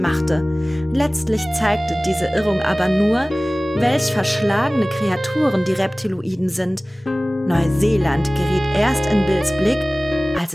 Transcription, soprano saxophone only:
1.38 1.48 F#5 medium
1.46 2.40 F5 loud
2.38 3.30 D#5 loud
3.31 3.79 C#5 medium
3.77 4.23 D#5 loud
4.23 4.72 D#5 medium
4.70 5.16 C#5 medium
5.16 6.07 C5 medium
8.01 9.43 G#4 loud
9.42 10.37 D#5 loud

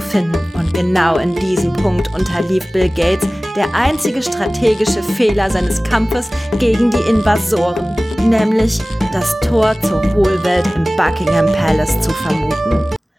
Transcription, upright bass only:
0.00 0.13 D2 medium
0.34 0.54 E2 medium
0.55 0.64 E2 loud
0.65 1.14 E2 medium
1.16 1.36 D2 medium
1.37 1.57 D2 medium
1.57 1.76 F1 medium
1.78 1.97 G#1 medium
1.99 2.19 A1 medium
2.20 2.30 A1 loud
2.30 2.79 A1 medium
2.82 3.01 D2 medium
3.02 3.22 D2 medium
3.23 3.42 D2 medium
3.64 3.84 E2 medium
3.85 3.94 E2 loud
3.94 4.44 E2 medium
4.46 4.66 D2 loud
4.66 4.86 D2 medium
4.87 5.07 D2 medium
5.29 5.49 A1 medium
5.49 5.59 A1 medium
5.60 6.09 A1 medium
6.11 6.31 D2 loud
6.32 6.52 D2 medium
6.53 6.73 B1 medium
6.94 7.14 E2 medium
7.14 7.24 E2 loud
7.25 7.74 E2 medium
7.76 7.96 D2 medium
7.97 8.17 D2 medium
8.18 8.38 D2 medium
8.60 8.79 A1 loud
8.90 9.10 A1 medium
9.11 9.30 A1 medium
9.42 9.61 D2 loud
9.62 9.92 A1 medium
9.94 10.03 A1 medium
10.04 10.23 A1 medium
10.24 10.44 E2 loud
10.55 10.75 E2 medium
10.76 10.95 E2 medium
11.07 11.26 D2 medium
11.27 11.57 A1 medium
11.58 11.67 A1 loud
11.68 11.88 A1 medium
11.88 12.08 A1 loud
12.19 12.39 A1 medium
12.41 12.60 A1 medium
12.71 12.91 D2 loud
12.91 12.96 A1 medium

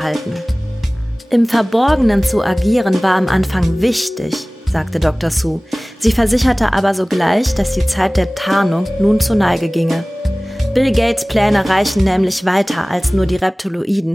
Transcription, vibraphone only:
0.00 0.45 C5 medium
1.54 1.89 A4 medium
1.88 2.22 C5 medium
2.23 3.31 C5 loud
3.28 3.64 A4 medium
3.63 4.28 F#4 medium
7.11 7.27 A#4 medium
7.46 8.31 C5 medium
8.28 8.37 C#5 medium
8.36 8.87 D5 loud
8.85 9.51 C#5 medium
9.55 9.91 B4 medium
9.91 10.62 D5 medium
10.61 11.61 C#5 medium
13.05 13.41 F4 medium

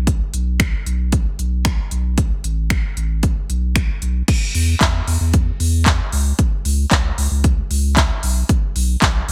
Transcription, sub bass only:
0.00 0.22 B1 medium
0.34 0.74 B1 medium
0.86 1.27 B1 medium
1.39 1.80 B1 medium
1.91 2.32 B1 medium
2.44 2.85 A1 medium
2.97 3.37 A1 medium
3.49 3.90 B1 medium
4.02 4.22 B1 medium
4.55 4.75 E2 loud
4.81 5.01 E2 medium
5.07 5.17 E2 medium
5.20 5.51 E2 medium
5.60 6.01 E2 loud
6.13 6.33 C#2 loud
6.65 6.85 C#2 loud
6.91 7.12 C#2 loud
7.18 7.28 C#2 medium
7.31 7.61 C#2 medium
7.70 8.11 C#2 loud
8.23 8.43 B1 medium
8.76 8.96 B1 loud
9.02 9.22 B1 loud
9.28 9.32 B1 medium

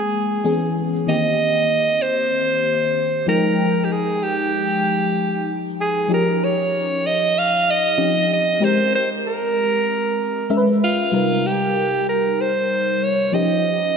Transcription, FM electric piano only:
0.00 0.40 G#3 medium
0.00 0.41 A#3 medium
0.00 0.41 C4 medium
0.00 0.42 G#4 medium
0.44 1.07 E3 medium
0.44 1.07 B3 medium
0.44 1.08 C#4 medium
0.44 1.08 G#4 medium
1.07 3.23 D#3 medium
1.07 3.23 A#3 soft
1.07 3.24 C4 soft
1.07 3.24 G4 medium
3.26 5.74 F3 medium
3.26 5.75 G#3 medium
3.26 5.75 D#4 medium
3.26 5.75 G5 medium
6.08 7.94 F3 medium
6.08 7.94 C#4 soft
6.08 7.95 D#4 soft
6.08 7.95 G4 medium
7.97 8.61 F3 medium
7.97 8.60 C4 soft
7.97 8.61 C#4 soft
7.97 8.61 D#4 soft
7.97 8.60 G4 medium
8.60 10.46 G#3 medium
8.60 10.46 C4 soft
8.60 10.47 G4 medium
8.60 10.47 A#4 medium
10.50 11.13 G#3 medium
10.50 11.13 C#4 medium
10.50 10.58 A#4 medium
10.50 11.13 E5 medium
10.57 11.17 B4 medium
11.12 13.29 C3 medium
11.12 13.29 G3 medium
11.12 13.30 D#4 soft
11.12 13.30 A#4 medium
13.32 13.96 F3 medium
13.32 13.96 C#4 medium
13.32 13.96 D#4 medium
13.32 13.96 G4 medium

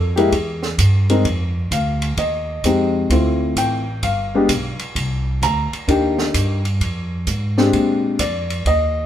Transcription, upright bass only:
0.00 0.30 F2 medium
0.32 0.77 E2 medium
0.78 1.23 G2 medium
1.25 1.70 F2 medium
1.71 2.16 D2 medium
2.18 2.62 D#2 medium
2.64 3.09 F2 medium
3.10 3.55 D2 medium
3.56 4.01 A1 medium
4.02 4.47 G1 medium
4.49 4.77 B1 medium
4.95 5.40 C2 medium
5.42 5.70 D2 medium
5.72 muted upright bass stroke soft
5.88 6.33 D#2 medium
6.34 6.79 G2 medium
6.81 7.25 F2 medium
7.27 7.72 G#2 medium
7.73 8.18 A#2 medium
8.20 8.64 F2 medium
8.66 9.05 D#2 medium

